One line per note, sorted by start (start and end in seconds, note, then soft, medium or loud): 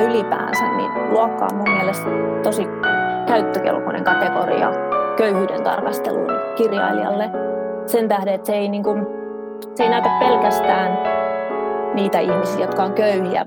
0.00 1.71 B1 medium
0.00 0.90 A3 soft
0.00 0.91 B3 soft
0.00 0.91 F#4 soft
0.00 0.91 D5 soft
0.00 1.71 F#5 medium
0.00 0.52 A5 medium
0.00 1.72 F#6 medium
0.00 0.56 A6 medium
0.53 1.65 B5 medium
0.53 1.67 B6 medium
0.95 1.66 A3 soft
0.95 1.66 B3 soft
0.95 1.66 F#4 soft
0.95 1.66 D5 soft
1.66 2.05 A1 medium
1.66 2.83 C#6 medium
1.66 2.86 C#7 loud
2.05 2.83 A3 soft
2.05 2.83 E4 soft
2.05 2.83 G#4 soft
2.05 2.84 C#5 soft
2.83 3.26 B1 medium
2.83 4.04 F#5 medium
2.83 4.06 F#6 medium
3.27 4.04 C#4 soft
3.27 4.04 D#4 soft
3.27 4.05 A4 soft
3.27 4.05 C#5 soft
4.07 4.49 C#2 medium
4.07 4.89 F#5 medium
4.07 4.93 F#6 medium
4.50 5.79 B3 soft
4.50 5.79 C#4 soft
4.50 5.79 G#4 soft
4.50 5.35 C#5 soft
4.92 5.35 D5 medium
4.92 5.37 D6 medium
5.35 5.81 C#5 soft
5.35 6.29 C#6 medium
5.81 6.77 B3 soft
5.81 6.77 C#4 soft
5.81 6.77 G#4 soft
5.81 6.77 C#5 soft
6.29 6.77 E5 soft
6.29 6.80 E6 medium
6.77 7.31 F#2 soft
6.77 8.29 F#5 soft
6.77 8.33 F#6 medium
7.33 8.81 A3 soft
7.33 8.81 C#4 soft
7.33 8.81 G#4 soft
7.33 8.81 C#5 soft
8.84 9.78 A3 soft
8.84 9.78 C#4 soft
8.84 9.79 G#4 soft
8.84 9.79 C#5 soft
9.80 10.24 F#2 soft
9.80 10.02 F#5 medium
9.80 10.03 A5 medium
10.03 10.24 G#5 medium
10.03 10.25 B5 medium
10.21 11.44 A3 soft
10.21 11.45 C#4 soft
10.21 11.45 F#4 soft
10.21 11.45 G#4 soft
10.21 10.43 F#5 medium
10.21 10.44 A5 medium
10.44 10.65 E5 soft
10.44 10.66 G#5 medium
10.63 11.04 D5 soft
10.63 11.07 F#5 medium
11.05 12.25 C#5 medium
11.05 12.28 E5 medium
11.49 12.26 A3 soft
11.49 12.26 C#4 soft
11.49 12.27 F#4 soft
11.49 12.27 G#4 soft
12.28 12.67 B1 medium
12.28 13.35 B4 medium
12.28 13.35 D5 medium
12.67 13.35 B3 soft
12.67 13.35 D4 soft
12.67 13.35 F#4 soft
12.67 13.35 G#4 soft